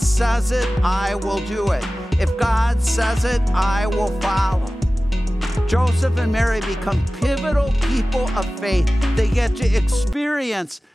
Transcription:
Already playing: F#4
0.02 G#1 G#3 B4, kick, closed hi-hat
0.17 F#3, closed hi-hat, struck metal
0.32 F#3
0.47 closed hi-hat
0.62 B4, clap, closed hi-hat, struck metal
0.77 F#3, kick
0.92 struck metal
1.07 closed hi-hat
1.22 D#4, closed hi-hat
1.37 struck metal
1.67 kick, closed hi-hat, struck metal
1.82 F#3, clap, closed hi-hat
1.97 F#3
2.12 D#2, kick, struck metal
2.27 B4, closed hi-hat
2.42 B1 F#3 A3 B3 E4, kick, closed hi-hat, struck metal
2.57 closed hi-hat
2.87 E4, closed hi-hat, struck metal
3.02 clap, closed hi-hat
3.17 kick, struck metal
3.32 F#1
3.47 F#3, closed hi-hat
3.62 F#3, closed hi-hat, struck metal
3.92 B4, struck metal
4.07 F#3, closed hi-hat
4.22 clap, closed hi-hat
4.37 kick, struck metal
4.52 E4, kick
4.67 closed hi-hat
4.82 E1 E3 D#4 F#4 G#4, kick, closed hi-hat
4.97 closed hi-hat
5.12 F#3, struck metal
5.27 F#3, closed hi-hat
5.42 clap, closed hi-hat, struck metal
5.45 closed hi-hat
5.47 closed hi-hat
5.50 closed hi-hat
5.52 closed hi-hat
5.55 G#4, kick, closed hi-hat
5.72 E2 F#3
5.87 closed hi-hat, struck metal
6.02 closed hi-hat
6.17 D#4, struck metal
6.32 E1
6.40 kick
6.47 closed hi-hat
6.62 clap, closed hi-hat
6.77 F#3
6.92 F#3, kick, struck metal
6.95 kick
6.97 kick
7.00 kick
7.02 kick
7.05 kick, closed hi-hat
7.22 A3 C#4 F#4 C#5, kick, closed hi-hat
7.37 F#3, closed hi-hat, struck metal
7.52 A1
7.67 E1, struck metal
7.71 struck metal
7.75 struck metal
7.78 clap, closed hi-hat, struck metal
7.82 E4, struck metal
7.86 struck metal
7.90 struck metal
7.93 closed hi-hat, struck metal
8.12 struck metal
8.27 clap, closed hi-hat
8.42 F#3, closed hi-hat, struck metal
8.57 F#3, closed hi-hat
8.72 A1
8.87 C#4, closed hi-hat, struck metal
9.02 C#4, clap, closed hi-hat
9.17 kick, closed hi-hat, struck metal
9.32 A1, kick
9.47 F#4, closed hi-hat
9.62 G#1 F#3 G#3 F#4 B4, kick, closed hi-hat
9.77 closed hi-hat, struck metal
9.92 B4
10.07 F#3, closed hi-hat

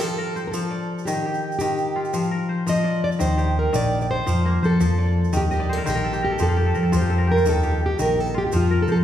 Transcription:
Already playing: D#4 F4 G4
0.00 F3 A4, shaker
0.18 A#4
0.36 C5, shaker
0.47 A#4
0.52 F3 A4, shaker
0.70 D5
0.99 shaker
1.05 D#3 G4, shaker
1.26 G4
1.34 shaker
1.52 shaker
1.59 D#3 G4, shaker
1.78 shaker
1.96 F4
2.05 shaker
2.13 F3, shaker
2.23 shaker
2.31 A#4
2.49 C5
2.67 F3 D#5, shaker
2.76 shaker
2.84 D5
3.04 D5
3.12 shaker
3.19 D#2 D#3 C5, shaker
3.37 G4, shaker
3.59 A#4
3.73 A#1 D#3 D5, shaker
4.01 D5, shaker
4.11 C5
4.26 F2 F3, shaker
4.46 A#3
4.62 F3 A4 C5, shaker
4.79 F2 F3, shaker
4.98 D5
5.24 shaker
5.33 D#2 D#3, shaker
5.37 G4
5.51 G4 D#5, shaker
5.60 D5
5.69 A4 C5
5.77 A#4
5.85 A#1 D#3 C5, shaker
5.89 G4
5.95 A#4
6.04 A4
6.13 G4, shaker
6.22 G4 A#4
6.31 A4
6.39 F2 F3 G4 A4, shaker
6.48 F4
6.57 G4
6.66 A4
6.74 F3 A#4, shaker
6.83 A4
6.92 F2 F3 F4, shaker
6.97 C5
7.01 G4
7.10 A4
7.18 A#4
7.27 G4
7.32 A#4
7.36 F4, shaker
7.46 D#2 D#3 A4, shaker
7.63 G4, shaker
7.86 G4
7.99 A#1 D#3 A#4, shaker
8.20 A4
8.26 shaker
8.34 F4 G4
8.47 G4
8.52 F2 F3, shaker
8.56 F4
8.71 A#4
8.82 A4
8.88 F3 C5, shaker
8.92 A4

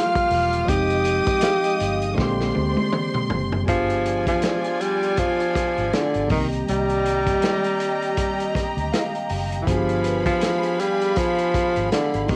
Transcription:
Already playing: F3 G3 A#3 F4 G4 A#4 D5 F5 G5 D6 F6
0.15 kick, closed hi-hat
0.30 E1, open hi-hat
0.53 closed hi-hat
0.65 F1 F3 G#3 C4 D#5 D#6, kick, closed hi-hat
0.69 D#4 G4 F5 D#6
0.90 closed hi-hat
1.05 closed hi-hat
1.27 muted fingered electric bass stroke, kick, closed hi-hat
1.41 F5, snare, closed hi-hat
1.64 closed hi-hat
1.80 G1, closed hi-hat
2.02 closed hi-hat
2.14 A#1 D3 G#3 A#3 D5 C6, kick
2.19 C4 G4 C5 C6, snare
2.40 snare
2.55 D2, high tom
2.77 high tom
2.93 mid tom
3.14 mid tom
3.30 F#1, floor tom
3.52 floor tom
3.66 G1 F3 B3 F4 G#4 D5 G#5, kick, closed hi-hat
3.70 D4 G4
3.90 closed hi-hat
4.06 closed hi-hat
4.27 F3, kick, closed hi-hat
4.42 D5, snare, closed hi-hat
4.64 closed hi-hat
4.81 G3, closed hi-hat
5.03 closed hi-hat
5.17 F3, kick, closed hi-hat
5.40 closed hi-hat
5.55 muted fingered electric bass stroke, kick, snare, closed hi-hat
5.78 G#1, closed hi-hat
5.93 D3, snare, closed hi-hat
6.14 G#1, closed hi-hat
6.27 C2 D#3 G3 A#3 G4 D#5 A#5, kick, open hi-hat
6.31 D#3 C4 G4
6.53 closed hi-hat
6.68 C2 G3, closed hi-hat
6.90 closed hi-hat
7.06 closed hi-hat
7.27 kick, closed hi-hat
7.42 snare, closed hi-hat
7.64 closed hi-hat
7.80 closed hi-hat
8.02 closed hi-hat
8.17 kick, closed hi-hat
8.40 closed hi-hat
8.55 muted fingered electric bass stroke, kick, snare, closed hi-hat
8.77 D2, closed hi-hat
8.92 F5, snare, closed hi-hat
9.15 closed hi-hat
9.29 F#1 G5, open hi-hat
9.52 closed hi-hat
9.62 E3 F3 F5 B5
9.66 G1 F3 B3 D4 G#4, kick, closed hi-hat
9.71 F#4
9.78 G4
9.89 closed hi-hat
10.04 B4, closed hi-hat
10.26 F3, kick, closed hi-hat
10.41 snare, closed hi-hat
10.63 closed hi-hat
10.80 G3, closed hi-hat
11.02 closed hi-hat
11.16 F3, kick, closed hi-hat
11.39 closed hi-hat
11.54 muted fingered electric bass stroke, kick, closed hi-hat
11.76 G#1, closed hi-hat
11.92 D3, snare, closed hi-hat
12.14 G#1, closed hi-hat
12.26 C2 D#3 G3 A#3 D#4 G4 D#5 C6, kick, open hi-hat
12.31 C4

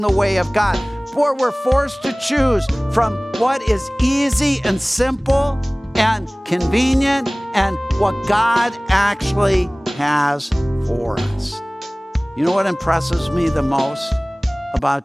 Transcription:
0.07 G1 A#3 D4 F4 A#4, kick, closed hi-hat
0.12 A#4
0.42 closed hi-hat, shaker
0.62 G1
0.74 A1, snare, closed hi-hat
1.07 shaker
1.39 closed hi-hat
1.43 D5
1.71 kick, shaker
2.01 D#5, snare, closed hi-hat
2.07 E5
2.37 G1, shaker
2.67 C2 A#3 D4 E4 C#5, kick, closed hi-hat
2.72 A4 D5
3.02 G1, shaker
3.34 snare, closed hi-hat
3.40 C5
3.66 kick, shaker
3.99 kick, closed hi-hat
4.32 C2, kick, shaker
4.64 A#1, snare, closed hi-hat
4.98 A#1, closed hi-hat, shaker
5.19 C2
5.28 F1 A3 C4 E4 G5, kick, closed hi-hat
5.63 closed hi-hat, shaker
5.84 F1
5.95 G1, snare, closed hi-hat
6.25 A4, shaker
6.30 G#4
6.59 D2 A#3 C4 F4 F#4, closed hi-hat
6.93 kick, shaker
7.25 snare, closed hi-hat
7.30 A#4
7.58 D2 C5, shaker
7.89 G1 A#3 D4 F4 G4, kick, closed hi-hat
8.24 A#1, shaker
8.56 A#4, snare, closed hi-hat
8.88 A4, kick, shaker
9.20 C2 A#3 D4 E4 G4, closed hi-hat
9.25 G4
9.53 D2, kick, shaker
9.86 snare, closed hi-hat
10.19 shaker
10.51 F1 G3 C4 E4 G4, kick, closed hi-hat
10.85 shaker
11.05 F1
11.17 G1, snare, closed hi-hat
11.49 A4, shaker
11.81 closed hi-hat
12.14 kick, shaker
12.19 A#4
12.46 snare, closed hi-hat
12.52 C5
12.80 C2, shaker
13.12 F1 E3 A3 C4 G4, kick, closed hi-hat
13.17 A4 D5
13.46 E1, closed hi-hat, shaker
13.78 E5, snare, closed hi-hat
14.11 kick, shaker
14.43 kick, closed hi-hat
14.47 F5
14.76 shaker

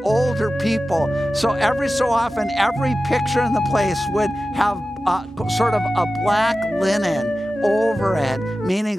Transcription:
0.08 F#1 C#5
0.53 C#4
0.97 C#2 D5
1.41 C#4 C#5
1.86 B3
2.31 C#4 F5
2.75 F#1 G#5
3.20 B3
3.62 C#2
4.06 C#4
4.50 B3
4.96 C#4
5.39 A1 F#5
5.84 C#4
6.27 A2 E5
6.70 C#4 D5
7.12 A3
7.55 C#4 C#5
7.96 A1 B4
8.37 A3
8.60 A4

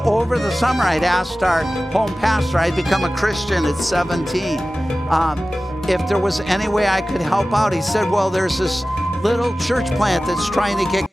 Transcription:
Already playing: F2
0.05 F3 F4 F5, high conga, low conga
0.19 D#2, cowbell, high conga, low agogo
0.35 C#3 C#4 C#5 D#5, cowbell, high conga
0.50 F5, cowbell, high conga, low agogo, claves
0.67 G3 G4 G5, high conga
0.81 A#3 A#4 A#5, cowbell, high conga, low agogo
0.97 A#1 C#4 C#5 C#6, high conga, low agogo, claves
1.13 cowbell, high conga
1.29 A#1 A#3 A#4 A#5, high conga, low agogo
1.45 G#1 D#5, cowbell, high conga, low timbale, low agogo, claves
1.60 C3 C4 C5 G5, cowbell, high conga
1.76 C3 C4 C5, cowbell, high conga
1.91 D#3 D#4 D#5, cowbell, high conga, low agogo, claves
2.07 cowbell, high conga, low agogo
2.22 D#2 C3 C4 C5, cowbell
2.38 cowbell, high conga, low conga, low agogo, claves
2.54 D#3 D#4 D#5, high conga, low conga
2.70 C2 F5, cowbell, high conga, low timbale, low agogo
2.85 C3 C4 C5 G#5, cowbell, high conga
3.01 cowbell, high conga, low agogo, claves
3.17 E3 E4 E5, high conga
3.33 G#3 G#4 G#5, cowbell, high conga, low agogo
3.48 D#2 C#4 C#5 C#6, high conga, high timbale, low agogo, claves
3.59 high timbale
3.64 cowbell, high bongo, high conga
3.70 high timbale
3.79 A#1 A#3 A#4 A#5, high bongo, high conga, high timbale, low agogo
3.90 low timbale
3.95 G#1, cowbell, low bongo, high conga, low agogo, claves
4.01 low timbale
4.10 C3 C4 C5, cowbell, low bongo, high conga, low timbale
4.22 low timbale
4.27 C3 C4 C5, cowbell, high conga
4.42 D#5, cowbell, high conga, low agogo, claves
4.57 D#3 D#4 D#5 G5, cowbell, high conga, low agogo
4.74 D#2 C3 C4 C5, cowbell
4.90 cowbell, high conga, low conga, low agogo, claves
5.06 D#3 D#4 D#5, high conga
5.21 C2, cowbell, high conga, low agogo
5.37 F#3 F#4 F#5, cowbell, high conga
5.52 cowbell, high conga, low agogo, claves
5.68 D#3 D#4 D#5, high conga
5.83 F#5, cowbell, high conga, low agogo
5.99 F2 C4 C5 C6, high conga, low agogo, claves
6.15 cowbell, high conga
6.31 C2 D#3 D#4 D#5, high conga, low agogo
6.46 A#1, cowbell, high conga, low timbale, low agogo, claves
6.62 A#3 A#4 A#5, cowbell, high conga
6.77 A#2 A#3 A#4 D#5, cowbell, high conga
6.93 F5, cowbell, high conga, low agogo, claves
7.08 C#3 C#4 C#5, cowbell, high conga, low agogo
7.24 A#2 A#3 A#4, cowbell
7.40 cowbell, high conga, low conga, low agogo, claves
7.56 C#3 C#4 C#5, high conga, low conga
7.71 G2 G#5, cowbell, high conga, low timbale, low agogo
7.87 F3 F4 F5 A#5, cowbell, high conga
8.03 cowbell, high conga, low agogo, claves
8.19 C#3 C#4 C#5, high conga
8.34 cowbell, high conga, low agogo
8.50 C2 C4 C5 C6, high conga, low agogo, claves
8.65 G5, cowbell, high conga
8.80 E3 E4 E5 C6, high conga, low agogo
8.97 F2, cowbell, high conga, low timbale, low agogo, claves
9.13 C4 C5 C6, cowbell, high conga
9.28 C3 C4 C5, cowbell, high conga
9.44 cowbell, high conga, low agogo, claves
9.59 D#3 D#4 D#5, cowbell, high conga, low agogo
9.74 C2 C3 C4 C5 F5, cowbell
9.91 D#5, cowbell, high conga, low conga, low agogo, claves
10.07 D#3 D#4 D#5 G5, high conga
10.22 A#1 C6, cowbell, high conga, low agogo
10.37 G#3 G#4 G#5 D#6, cowbell, high conga
10.53 C#6, cowbell, high conga, low agogo, claves
10.70 F3 F4 F5 C6, high conga
10.85 A#5, cowbell, high conga, low agogo
11.00 D#2 C#4 C#5 G#5 C#6, high conga, low agogo, claves

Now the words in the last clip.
over the summer, I'd asked our home pastor, I'd become a Christian at 17, um, if there was any way I could help out. He said, Well, there's this little church plant that's trying to get